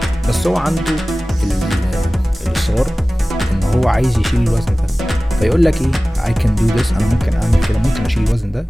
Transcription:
0.02 F#3, kick, clap, closed hi-hat, ride
0.08 closed hi-hat
0.13 E3, closed hi-hat, ride
0.24 E1 E3 B3 E4, open hi-hat, ride
0.35 E2 F#3, closed hi-hat, ride
0.45 E3, closed hi-hat, ride
0.56 E3, closed hi-hat, ride
0.66 F#3, open hi-hat, ride
0.77 E3 B3 E4, closed hi-hat, ride
0.87 clap, closed hi-hat, ride
0.98 F#3, clap, closed hi-hat, ride
1.08 E3 B3 E4, open hi-hat, ride
1.19 E3, closed hi-hat, ride
1.29 E3, kick, closed hi-hat, ride, crash
1.40 E3, closed hi-hat, ride
1.50 E1 F#3, open hi-hat, ride
1.61 E3 B3 E4, closed hi-hat, ride
1.71 kick, clap, closed hi-hat, ride
1.77 closed hi-hat
1.82 F#3, closed hi-hat, ride
1.93 E1 E3 B3 E4, open hi-hat, ride
2.03 E2 E3, closed hi-hat, ride
2.14 F#3, kick, closed hi-hat, ride
2.25 E1 E3, closed hi-hat, ride
2.35 open hi-hat, ride
2.46 E2 F#3, closed hi-hat, ride
2.56 E3, kick, clap, closed hi-hat, ride
2.67 B1 E3, closed hi-hat, ride
2.77 E1 F#3, open hi-hat, ride
2.88 E3, closed hi-hat, ride
2.98 kick, closed hi-hat, ride
3.09 F#3, closed hi-hat, ride
3.19 E1 E3, open hi-hat, ride
3.30 E3 B3 E4, closed hi-hat, ride
3.40 F#3, kick, clap, closed hi-hat, ride
3.46 closed hi-hat
3.51 E3, closed hi-hat, ride
3.62 E1 E3 B3 E4, open hi-hat, ride
3.73 E2 F#3, closed hi-hat, ride
3.83 E3, kick, closed hi-hat, ride
3.94 E1 E3, closed hi-hat, ride
4.04 F#3, open hi-hat, ride
4.15 E2 E3, closed hi-hat, ride
4.25 kick, clap, closed hi-hat, ride
4.36 B1 F#3, closed hi-hat, ride
4.46 E1 E3, open hi-hat, ride
4.57 E3, closed hi-hat, ride
4.67 F#3, kick, closed hi-hat, ride
4.78 E3, closed hi-hat, ride
4.88 E1, open hi-hat, ride
4.99 E3 F#3 B3 E4, closed hi-hat, ride
5.10 E3, kick, clap, closed hi-hat, ride
5.15 closed hi-hat
5.20 E3, closed hi-hat, ride
5.31 E1 E3 F#3 B3 E4, open hi-hat, ride
5.42 E2 E3, closed hi-hat, ride
5.52 kick, closed hi-hat, ride
5.63 E1 F#3, closed hi-hat, ride
5.73 E3, open hi-hat, ride
5.84 E2 E3, closed hi-hat, ride
5.94 F#3, kick, clap, closed hi-hat, ride
6.05 B1 E3, closed hi-hat, ride
6.15 E1, open hi-hat, ride
6.26 F#3, closed hi-hat, ride
6.36 E3, kick, closed hi-hat, ride
6.47 E3, closed hi-hat, ride
6.57 E1 F#3, open hi-hat, ride
6.68 E3 B3 E4, closed hi-hat, ride
6.78 kick, clap, closed hi-hat, ride
6.84 closed hi-hat
6.89 F#3, closed hi-hat, ride
7.00 E1 E3 B3 E4, open hi-hat, ride
7.11 E2 E3, closed hi-hat, ride
7.21 F#3, kick, closed hi-hat, ride
7.32 E1 E3, closed hi-hat, ride
7.42 E3, open hi-hat, ride
7.53 E2 E3 B3 E4, closed hi-hat, ride
7.63 G3, kick, clap, closed hi-hat, ride
7.74 B1 E3, closed hi-hat, ride
7.84 E1 E3 B3 E4, open hi-hat, ride
7.95 D3, closed hi-hat, ride
8.05 kick, closed hi-hat, ride
8.16 F#3, closed hi-hat, ride
8.26 E1 E3, open hi-hat, ride

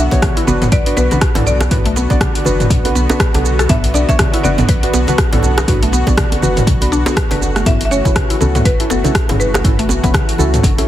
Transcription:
Already playing: D3 B3 D4 F#4 E5
0.11 B1 B3 D4 F#4 C#5, kick, closed hi-hat, djembe slap, high conga, shaker
0.22 kick, cross-stick, closed hi-hat, djembe tone, low conga, shaker
0.37 E4, closed hi-hat
0.47 F#1 B3 D4 F#4 B4, high conga, djembe tone, low conga, shaker
0.62 B3, closed hi-hat, mid tom, shaker
0.72 B1 B4 D5, kick, closed hi-hat, djembe tone, shaker
0.86 B3 D4 F#4 B4, closed hi-hat
0.97 B1 B3 B4, djembe slap, shaker
1.11 B3 D4 F#4 B4, closed hi-hat, high conga, djembe tone, low conga, shaker
1.21 F#4, kick, cross-stick, closed hi-hat, shaker
1.35 B1 B3 D4 E4 F#4 A4, closed hi-hat, mid tom, djembe slap, djembe tone, high conga
1.47 D5, shaker
1.60 cross-stick, closed hi-hat, djembe slap, djembe tone, shaker
1.71 B1 B3 D4 F#4 B4, kick, closed hi-hat, mid tom, high conga, shaker
1.85 A3, closed hi-hat
1.96 B3, djembe tone, shaker
2.10 B1 B3 D4 F#4 D5, kick, closed hi-hat, djembe slap, high conga, shaker
2.20 kick, cross-stick, closed hi-hat, djembe tone, low conga, shaker
2.35 closed hi-hat
2.45 F#1 B3 D4 F#4 B4, high conga, djembe tone, low conga, shaker
2.60 closed hi-hat, mid tom, shaker
2.70 B1, kick, closed hi-hat, high conga, low conga, shaker
2.85 B3 D4 F#4 B4, closed hi-hat, djembe tone
2.95 B1 B3, shaker
3.09 B3 D4 F#4 B4, closed hi-hat, djembe slap, djembe tone, shaker
3.20 B4, kick, cross-stick, closed hi-hat, shaker
3.34 B1 B3 D4 F#4 A4, closed hi-hat, djembe slap, djembe tone, low conga
3.45 shaker
3.59 A4, cross-stick, closed hi-hat, shaker
3.69 B1 B3 D4 F#4 B4 E5, kick, closed hi-hat, mid tom, djembe tone, shaker
3.84 closed hi-hat
3.94 D4 D5, djembe tone, shaker
4.09 B1 B3 D4 F#4 C#5 E5, kick, closed hi-hat, djembe slap, high conga, shaker
4.19 kick, cross-stick, closed hi-hat, djembe tone, low conga, shaker
4.34 E4, closed hi-hat
4.43 F#1 B3 D4 F#4 B4 D5, high conga, low conga, shaker
4.58 B3, closed hi-hat, mid tom, djembe tone, shaker
4.69 B1 B4, kick, closed hi-hat, shaker
4.83 B3 D4 F#4 B4, closed hi-hat, djembe tone
4.93 B1 B3, djembe slap, shaker
5.07 B3 D4 F#4 B4, closed hi-hat, djembe tone, high conga, low conga, shaker
5.18 F#4, kick, cross-stick, closed hi-hat, shaker
5.33 B1 B3 D4 E4 F#4 A4, closed hi-hat, mid tom, djembe slap, high conga
5.43 djembe tone, shaker
5.58 cross-stick, closed hi-hat, djembe slap, shaker
5.68 B1 B3 D4 F#4 B4, kick, closed hi-hat, mid tom, high conga, djembe tone, shaker
5.83 A3, closed hi-hat
5.92 B3, djembe tone, shaker
6.06 B1 B3 D4 F#4 D5, kick, closed hi-hat, djembe slap, high conga, shaker
6.17 kick, cross-stick, closed hi-hat, low conga, shaker
6.32 closed hi-hat, djembe tone
6.42 F#1 B3 D4 F#4 B4, high conga, low conga, shaker
6.56 closed hi-hat, mid tom, djembe tone, shaker
6.67 B1, kick, closed hi-hat, high conga, low conga, shaker
6.81 B3 D4 F#4 B4, closed hi-hat, djembe tone
6.92 B1 D4, shaker
7.06 B3 D4 F#4 B4, closed hi-hat, djembe slap, shaker
7.17 B4, kick, cross-stick, closed hi-hat, djembe tone, shaker
7.31 F#1 B3 D4 F#4 A4 B4, closed hi-hat, djembe slap, low conga
7.42 djembe tone, shaker
7.56 A3, cross-stick, closed hi-hat, shaker
7.65 F#1 E3 A3 B3 C#4 E4 F#4 A4 E5, kick, closed hi-hat, mid tom, high conga, shaker
7.81 closed hi-hat, djembe tone
7.85 E5
7.91 C#4 C#5, shaker
8.05 F#1 C#4 E4 F#4 B4, kick, closed hi-hat, djembe slap, high conga, shaker
8.16 kick, cross-stick, closed hi-hat, djembe tone, low conga, shaker
8.30 E4, closed hi-hat
8.41 C#2 B3 C#4 E4 F#4 A4, high conga, djembe tone, low conga, shaker
8.55 B3, closed hi-hat, mid tom, shaker
8.65 F#1 B4, kick, closed hi-hat, djembe tone, shaker
8.80 C#4 E4 F#4 A4, closed hi-hat
8.90 F#1 B3 A4, djembe slap, shaker
9.04 C#4 E4 F#4 A4, closed hi-hat, djembe tone, high conga, low conga, shaker
9.15 F#4, kick, cross-stick, closed hi-hat, shaker
9.29 F#1 C#4 E4 F#4 G#4, closed hi-hat, mid tom, djembe slap, high conga, djembe tone
9.40 B4, shaker
9.54 cross-stick, closed hi-hat, djembe slap, djembe tone, shaker
9.64 F#1 C#4 E4 F#4 A4, kick, closed hi-hat, mid tom, high conga, shaker
9.79 A3, closed hi-hat
9.89 B3, djembe tone, shaker
10.03 F#1 B3 C#4 E4 F#4 B4, kick, closed hi-hat, djembe slap, high conga, shaker
10.14 kick, cross-stick, closed hi-hat, djembe tone, low conga, shaker
10.29 closed hi-hat
10.38 C#2 C#4 E4 F#4 A4, high conga, djembe tone, low conga, shaker
10.54 closed hi-hat, mid tom, shaker
10.63 F#1, kick, closed hi-hat, high conga, low conga, shaker
10.78 C#4 E4 F#4 A4, closed hi-hat, djembe tone

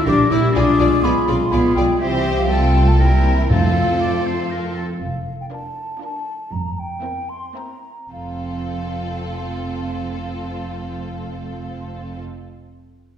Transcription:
0.06 A#1 G3 D4 G4 A#4 D5 D6
0.31 A#1 E4 G4 A#4 D5 E6
0.54 B1 G#3 D4 F4 G#4 D5 D6
0.78 B1 F4 G#4 D5
1.03 B1 B3 F4 G#4 D5 B5
1.27 B1 C4 F4 G#4 D5 C6
1.51 B1 B3 F4 G#4 D5 B5
1.75 B1 G3 F4 G#4 D5 G5
1.99 C2 E3 G3 C4 G4 C5 E5
2.38 F3 F5
2.48 G3 A3 C4 F4 A4 G5
2.88 A3 A5
2.99 G3 A#3 C4 E4 A#4 G5
3.38 E3 E5
3.49 F2 F3 A3 C4 F4 A4 F5
4.00 D5
4.26 C5
4.51 A#4
4.76 A4
5.02 F1 F2 F5
5.41 G5
5.51 D4 F4 A#4 A5
6.01 D4 F4 A#4 A5
6.52 F1 F2 A#5
6.79 G5
7.03 C4 E4 A#4
7.29 C6
7.56 C4 E4 A#4 A#5
8.10 F1 F2 C4 F4 A4 F5

